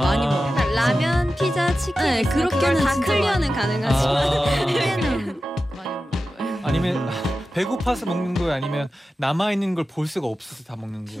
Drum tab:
HH |x-o-x-o-x-o-x-o-|x-o-x-o-x-o-x-o-|x---x---x---x---|x---x---x---x---|
SD |----o----o--o---|----o----o--o---|----o----o--o---|----o----o--o---|
BD |o---o---o---o---|o---o---o---o---|o---o---o---o---|o---o---o---o---|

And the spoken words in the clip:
많이 먹어요. 약간 라면, 피자, 치킨 네, 있으면 그렇게는 그걸 다 진짜 클리어는 많이 가능하지만 아. 한개는 많이 못 먹어요. 아니면 음. 배고파서 먹는 거예요? 아니면 남아 있는 걸 볼 수가 없어서 다 먹는 거예요?